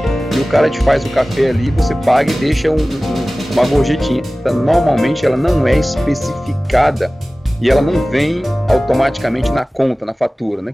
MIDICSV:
0, 0, Header, 1, 5, 480
1, 0, Start_track
1, 0, Key_signature, -2, "major"
1, 0, Tempo, 493016
1, 1739, Time_signature, 4, 2, 24, 8
1, 9338, End_track
2, 0, Start_track
2, 0, Title_t, "Felt piano"
2, 0, Program_c, 0, 0
2, 0, Control_c, 0, 64, 127
2, 0, Note_on_c, 0, 58, 44
2, 0, Note_on_c, 0, 60, 39
2, 0, Note_on_c, 0, 65, 80
2, 0, Note_on_c, 0, 70, 81
2, 0, Note_on_c, 0, 72, 100
2, 0, Note_on_c, 0, 77, 96
2, 0, Note_on_c, 0, 79, 101
2, 36, Note_off_c, 0, 70, 0
2, 36, Note_on_c, 0, 70, 89
2, 68, Note_on_c, 0, 62, 62
2, 494, Note_off_c, 0, 70, 0
2, 511, Note_off_c, 0, 62, 0
2, 533, Note_off_c, 0, 58, 0
2, 533, Note_on_c, 0, 58, 57
2, 540, Note_off_c, 0, 60, 0
2, 540, Note_on_c, 0, 60, 49
2, 547, Note_off_c, 0, 65, 0
2, 547, Note_on_c, 0, 65, 57
2, 1219, Note_off_c, 0, 58, 0
2, 1223, Note_off_c, 0, 60, 0
2, 1227, Note_off_c, 0, 65, 0
2, 1732, Note_on_c, 0, 53, 60
2, 1740, Note_on_c, 0, 58, 52
2, 1742, Note_on_c, 0, 60, 62
2, 1751, Control_c, 0, 64, 0
2, 1753, Note_off_c, 0, 72, 0
2, 1753, Note_off_c, 0, 77, 0
2, 1754, Note_off_c, 0, 79, 0
2, 1940, Control_c, 0, 64, 127
2, 2418, Note_off_c, 0, 53, 0
2, 2422, Note_off_c, 0, 58, 0
2, 2424, Note_off_c, 0, 60, 0
2, 2933, Note_on_c, 0, 53, 46
2, 2938, Note_on_c, 0, 58, 41
2, 2941, Note_on_c, 0, 60, 52
2, 3151, Note_off_c, 0, 53, 0
2, 3153, Note_off_c, 0, 58, 0
2, 3155, Note_off_c, 0, 60, 0
2, 3653, Note_on_c, 0, 53, 44
2, 3653, Note_on_c, 0, 70, 75
2, 3658, Note_on_c, 0, 58, 42
2, 3663, Note_on_c, 0, 62, 53
2, 3667, Control_c, 0, 64, 0
2, 3829, Control_c, 0, 64, 127
2, 3883, Note_off_c, 0, 62, 0
2, 3886, Note_on_c, 0, 72, 72
2, 3901, Note_on_c, 0, 63, 53
2, 3902, Note_off_c, 0, 70, 0
2, 4346, Note_off_c, 0, 63, 0
2, 4353, Note_off_c, 0, 53, 0
2, 4353, Note_off_c, 0, 58, 0
2, 4360, Note_on_c, 0, 74, 62
2, 4368, Note_on_c, 0, 53, 32
2, 4368, Note_on_c, 0, 58, 32
2, 4373, Note_on_c, 0, 62, 34
2, 4379, Note_on_c, 0, 65, 49
2, 4386, Note_off_c, 0, 72, 0
2, 4588, Note_off_c, 0, 53, 0
2, 4588, Note_off_c, 0, 58, 0
2, 4591, Note_off_c, 0, 62, 0
2, 4595, Note_on_c, 0, 77, 83
2, 4601, Note_off_c, 0, 65, 0
2, 4613, Note_on_c, 0, 70, 68
2, 4616, Note_off_c, 0, 74, 0
2, 4838, Note_off_c, 0, 70, 0
2, 4840, Note_on_c, 0, 72, 88
2, 4854, Note_off_c, 0, 77, 0
2, 4857, Note_on_c, 0, 63, 60
2, 5304, Note_off_c, 0, 63, 0
2, 5323, Note_on_c, 0, 74, 69
2, 5341, Note_on_c, 0, 65, 55
2, 5344, Note_off_c, 0, 72, 0
2, 5562, Note_on_c, 0, 72, 73
2, 5563, Note_off_c, 0, 65, 0
2, 5569, Note_on_c, 0, 53, 41
2, 5576, Note_on_c, 0, 57, 39
2, 5578, Note_off_c, 0, 74, 0
2, 5580, Note_on_c, 0, 65, 54
2, 5581, Note_on_c, 0, 60, 55
2, 5592, Control_c, 0, 64, 0
2, 5761, Control_c, 0, 64, 127
2, 5803, Note_off_c, 0, 65, 0
2, 5804, Note_on_c, 0, 74, 66
2, 5818, Note_off_c, 0, 72, 0
2, 5827, Note_on_c, 0, 65, 55
2, 6034, Note_off_c, 0, 74, 0
2, 6042, Note_on_c, 0, 72, 59
2, 6047, Note_off_c, 0, 65, 0
2, 6064, Note_on_c, 0, 65, 50
2, 7213, Note_off_c, 0, 72, 0
2, 7224, Note_off_c, 0, 65, 0
2, 7457, Note_off_c, 0, 53, 0
2, 7461, Note_off_c, 0, 57, 0
2, 7463, Note_off_c, 0, 60, 0
2, 7492, Note_on_c, 0, 62, 56
2, 7494, Note_on_c, 0, 70, 77
2, 7497, Note_on_c, 0, 56, 44
2, 7500, Note_on_c, 0, 60, 50
2, 7514, Control_c, 0, 64, 0
2, 7654, Control_c, 0, 64, 127
2, 7725, Note_on_c, 0, 72, 76
2, 7726, Note_off_c, 0, 62, 0
2, 7738, Note_on_c, 0, 63, 62
2, 7745, Note_off_c, 0, 70, 0
2, 8183, Note_off_c, 0, 56, 0
2, 8185, Note_off_c, 0, 60, 0
2, 8186, Note_off_c, 0, 63, 0
2, 8212, Note_on_c, 0, 74, 61
2, 8228, Note_off_c, 0, 72, 0
2, 8228, Note_on_c, 0, 65, 55
2, 8448, Note_off_c, 0, 65, 0
2, 8453, Note_on_c, 0, 77, 83
2, 8464, Note_off_c, 0, 74, 0
2, 8467, Note_on_c, 0, 68, 71
2, 8688, Note_off_c, 0, 68, 0
2, 8689, Note_on_c, 0, 72, 70
2, 8705, Note_off_c, 0, 77, 0
2, 8706, Note_on_c, 0, 63, 57
2, 9141, Note_off_c, 0, 72, 0
2, 9150, Note_off_c, 0, 63, 0
2, 9173, Note_on_c, 0, 74, 65
2, 9175, Note_on_c, 0, 53, 40
2, 9181, Note_on_c, 0, 58, 41
2, 9186, Note_on_c, 0, 63, 43
2, 9189, Note_on_c, 0, 65, 60
2, 9196, Control_c, 0, 64, 0
2, 9338, Note_off_c, 0, 53, 0
2, 9338, Note_off_c, 0, 58, 0
2, 9338, Note_off_c, 0, 63, 0
2, 9338, Note_off_c, 0, 65, 0
2, 9338, Note_off_c, 0, 74, 0
2, 9338, End_track
3, 0, Start_track
3, 0, Title_t, "Tonewheel organ"
3, 0, Program_c, 1, 16
3, 0, Note_on_c, 1, 46, 68
3, 0, Note_on_c, 1, 53, 68
3, 0, Note_on_c, 1, 60, 91
3, 1695, Note_off_c, 1, 53, 0
3, 1699, Note_off_c, 1, 60, 0
3, 1701, Note_off_c, 1, 46, 0
3, 1742, Note_on_c, 1, 60, 73
3, 1743, Note_on_c, 1, 53, 67
3, 1748, Note_on_c, 1, 58, 60
3, 3639, Note_off_c, 1, 60, 0
3, 3640, Note_off_c, 1, 53, 0
3, 3642, Note_off_c, 1, 58, 0
3, 9338, End_track
4, 0, Start_track
4, 0, Title_t, "Picked electric bass"
4, 0, Program_c, 2, 34
4, 65, Note_on_c, 2, 34, 100
4, 261, Note_off_c, 2, 34, 0
4, 300, Note_on_c, 2, 34, 88
4, 498, Note_off_c, 2, 34, 0
4, 540, Note_on_c, 2, 46, 94
4, 737, Note_off_c, 2, 46, 0
4, 781, Note_on_c, 2, 34, 114
4, 978, Note_off_c, 2, 34, 0
4, 1021, Note_on_c, 2, 34, 96
4, 1217, Note_off_c, 2, 34, 0
4, 1259, Note_on_c, 2, 34, 84
4, 1456, Note_off_c, 2, 34, 0
4, 1504, Note_on_c, 2, 33, 82
4, 1698, Note_off_c, 2, 33, 0
4, 1738, Note_on_c, 2, 34, 96
4, 1935, Note_off_c, 2, 34, 0
4, 1979, Note_on_c, 2, 34, 97
4, 2175, Note_off_c, 2, 34, 0
4, 2221, Note_on_c, 2, 34, 78
4, 2416, Note_off_c, 2, 34, 0
4, 2460, Note_on_c, 2, 34, 89
4, 2754, Note_off_c, 2, 34, 0
4, 2933, Note_on_c, 2, 34, 79
4, 3131, Note_off_c, 2, 34, 0
4, 3174, Note_on_c, 2, 34, 85
4, 3372, Note_off_c, 2, 34, 0
4, 3415, Note_on_c, 2, 34, 72
4, 3613, Note_off_c, 2, 34, 0
4, 3653, Note_on_c, 2, 34, 82
4, 3851, Note_off_c, 2, 34, 0
4, 3892, Note_on_c, 2, 34, 64
4, 4091, Note_off_c, 2, 34, 0
4, 4134, Note_on_c, 2, 34, 86
4, 4332, Note_off_c, 2, 34, 0
4, 4376, Note_on_c, 2, 33, 69
4, 4574, Note_off_c, 2, 33, 0
4, 4613, Note_on_c, 2, 34, 82
4, 4812, Note_off_c, 2, 34, 0
4, 4853, Note_on_c, 2, 34, 71
4, 5052, Note_off_c, 2, 34, 0
4, 5094, Note_on_c, 2, 34, 78
4, 5292, Note_off_c, 2, 34, 0
4, 5333, Note_on_c, 2, 31, 58
4, 5532, Note_off_c, 2, 31, 0
4, 5572, Note_on_c, 2, 29, 78
4, 5772, Note_off_c, 2, 29, 0
4, 5813, Note_on_c, 2, 29, 75
4, 6012, Note_off_c, 2, 29, 0
4, 6055, Note_on_c, 2, 29, 80
4, 6254, Note_off_c, 2, 29, 0
4, 6294, Note_on_c, 2, 31, 68
4, 6493, Note_off_c, 2, 31, 0
4, 6535, Note_on_c, 2, 29, 81
4, 6734, Note_off_c, 2, 29, 0
4, 6767, Note_on_c, 2, 29, 78
4, 6969, Note_off_c, 2, 29, 0
4, 7015, Note_on_c, 2, 29, 84
4, 7214, Note_off_c, 2, 29, 0
4, 7259, Note_on_c, 2, 33, 62
4, 7456, Note_off_c, 2, 33, 0
4, 7499, Note_on_c, 2, 34, 80
4, 7696, Note_off_c, 2, 34, 0
4, 7743, Note_on_c, 2, 34, 85
4, 7939, Note_off_c, 2, 34, 0
4, 7983, Note_on_c, 2, 34, 79
4, 8179, Note_off_c, 2, 34, 0
4, 8227, Note_on_c, 2, 32, 73
4, 8421, Note_off_c, 2, 32, 0
4, 8464, Note_on_c, 2, 34, 85
4, 8660, Note_off_c, 2, 34, 0
4, 8696, Note_on_c, 2, 34, 64
4, 8895, Note_off_c, 2, 34, 0
4, 8937, Note_on_c, 2, 34, 69
4, 9181, Note_off_c, 2, 34, 0
4, 9181, Note_on_c, 2, 39, 73
4, 9338, Note_off_c, 2, 39, 0
4, 9338, End_track
5, 0, Start_track
5, 0, Title_t, "Drums"
5, 64, Note_on_c, 9, 36, 77
5, 65, Note_on_c, 9, 51, 49
5, 162, Note_off_c, 9, 36, 0
5, 162, Note_off_c, 9, 51, 0
5, 304, Note_on_c, 9, 38, 112
5, 304, Note_on_c, 9, 51, 77
5, 402, Note_off_c, 9, 38, 0
5, 402, Note_off_c, 9, 51, 0
5, 540, Note_on_c, 9, 51, 54
5, 637, Note_off_c, 9, 51, 0
5, 782, Note_on_c, 9, 36, 92
5, 783, Note_on_c, 9, 51, 85
5, 880, Note_off_c, 9, 36, 0
5, 880, Note_off_c, 9, 51, 0
5, 900, Note_on_c, 9, 51, 46
5, 997, Note_off_c, 9, 51, 0
5, 1022, Note_on_c, 9, 51, 75
5, 1120, Note_off_c, 9, 51, 0
5, 1141, Note_on_c, 9, 38, 36
5, 1238, Note_off_c, 9, 38, 0
5, 1262, Note_on_c, 9, 38, 67
5, 1359, Note_off_c, 9, 38, 0
5, 1378, Note_on_c, 9, 48, 63
5, 1475, Note_off_c, 9, 48, 0
5, 1499, Note_on_c, 9, 45, 97
5, 1596, Note_off_c, 9, 45, 0
5, 1619, Note_on_c, 9, 43, 88
5, 1716, Note_off_c, 9, 43, 0
5, 1737, Note_on_c, 9, 42, 75
5, 1739, Note_on_c, 9, 36, 104
5, 1834, Note_off_c, 9, 42, 0
5, 1836, Note_off_c, 9, 36, 0
5, 1977, Note_on_c, 9, 42, 60
5, 2074, Note_off_c, 9, 42, 0
5, 2102, Note_on_c, 9, 42, 57
5, 2199, Note_off_c, 9, 42, 0
5, 2216, Note_on_c, 9, 38, 112
5, 2216, Note_on_c, 9, 42, 84
5, 2314, Note_off_c, 9, 38, 0
5, 2314, Note_off_c, 9, 42, 0
5, 2452, Note_on_c, 9, 42, 67
5, 2458, Note_on_c, 9, 36, 74
5, 2550, Note_off_c, 9, 42, 0
5, 2555, Note_off_c, 9, 36, 0
5, 2699, Note_on_c, 9, 36, 76
5, 2699, Note_on_c, 9, 38, 55
5, 2796, Note_off_c, 9, 36, 0
5, 2796, Note_off_c, 9, 38, 0
5, 2817, Note_on_c, 9, 38, 48
5, 2914, Note_off_c, 9, 38, 0
5, 2934, Note_on_c, 9, 38, 66
5, 3032, Note_off_c, 9, 38, 0
5, 3058, Note_on_c, 9, 38, 60
5, 3155, Note_off_c, 9, 38, 0
5, 3176, Note_on_c, 9, 38, 84
5, 3274, Note_off_c, 9, 38, 0
5, 3294, Note_on_c, 9, 38, 72
5, 3391, Note_off_c, 9, 38, 0
5, 3413, Note_on_c, 9, 38, 83
5, 3510, Note_off_c, 9, 38, 0
5, 3531, Note_on_c, 9, 38, 88
5, 3628, Note_off_c, 9, 38, 0
5, 3651, Note_on_c, 9, 42, 62
5, 3654, Note_on_c, 9, 36, 76
5, 3749, Note_off_c, 9, 42, 0
5, 3751, Note_off_c, 9, 36, 0
5, 3891, Note_on_c, 9, 42, 41
5, 3894, Note_on_c, 9, 36, 56
5, 3989, Note_off_c, 9, 42, 0
5, 3991, Note_off_c, 9, 36, 0
5, 4128, Note_on_c, 9, 42, 70
5, 4226, Note_off_c, 9, 42, 0
5, 4369, Note_on_c, 9, 42, 48
5, 4466, Note_off_c, 9, 42, 0
5, 4611, Note_on_c, 9, 42, 69
5, 4613, Note_on_c, 9, 36, 65
5, 4708, Note_off_c, 9, 42, 0
5, 4711, Note_off_c, 9, 36, 0
5, 4849, Note_on_c, 9, 42, 64
5, 4946, Note_off_c, 9, 42, 0
5, 5088, Note_on_c, 9, 42, 57
5, 5185, Note_off_c, 9, 42, 0
5, 5333, Note_on_c, 9, 36, 75
5, 5334, Note_on_c, 9, 42, 62
5, 5430, Note_off_c, 9, 36, 0
5, 5431, Note_off_c, 9, 42, 0
5, 5571, Note_on_c, 9, 42, 68
5, 5573, Note_on_c, 9, 36, 93
5, 5669, Note_off_c, 9, 42, 0
5, 5670, Note_off_c, 9, 36, 0
5, 5813, Note_on_c, 9, 42, 45
5, 5814, Note_on_c, 9, 36, 66
5, 5911, Note_off_c, 9, 42, 0
5, 5912, Note_off_c, 9, 36, 0
5, 6051, Note_on_c, 9, 42, 70
5, 6148, Note_off_c, 9, 42, 0
5, 6291, Note_on_c, 9, 42, 49
5, 6388, Note_off_c, 9, 42, 0
5, 6534, Note_on_c, 9, 42, 69
5, 6537, Note_on_c, 9, 36, 64
5, 6632, Note_off_c, 9, 42, 0
5, 6634, Note_off_c, 9, 36, 0
5, 6656, Note_on_c, 9, 42, 39
5, 6753, Note_off_c, 9, 42, 0
5, 6777, Note_on_c, 9, 42, 66
5, 6875, Note_off_c, 9, 42, 0
5, 7019, Note_on_c, 9, 42, 62
5, 7116, Note_off_c, 9, 42, 0
5, 7258, Note_on_c, 9, 36, 81
5, 7261, Note_on_c, 9, 42, 72
5, 7356, Note_off_c, 9, 36, 0
5, 7358, Note_off_c, 9, 42, 0
5, 7500, Note_on_c, 9, 36, 76
5, 7501, Note_on_c, 9, 42, 66
5, 7597, Note_off_c, 9, 36, 0
5, 7598, Note_off_c, 9, 42, 0
5, 7742, Note_on_c, 9, 36, 55
5, 7744, Note_on_c, 9, 42, 46
5, 7839, Note_off_c, 9, 36, 0
5, 7841, Note_off_c, 9, 42, 0
5, 7977, Note_on_c, 9, 42, 71
5, 8075, Note_off_c, 9, 42, 0
5, 8219, Note_on_c, 9, 42, 57
5, 8316, Note_off_c, 9, 42, 0
5, 8461, Note_on_c, 9, 42, 75
5, 8462, Note_on_c, 9, 36, 65
5, 8559, Note_off_c, 9, 36, 0
5, 8559, Note_off_c, 9, 42, 0
5, 8701, Note_on_c, 9, 42, 68
5, 8798, Note_off_c, 9, 42, 0
5, 8941, Note_on_c, 9, 42, 63
5, 9039, Note_off_c, 9, 42, 0
5, 9182, Note_on_c, 9, 36, 76
5, 9186, Note_on_c, 9, 42, 73
5, 9279, Note_off_c, 9, 36, 0
5, 9283, Note_off_c, 9, 42, 0
5, 9338, End_track
0, 0, End_of_file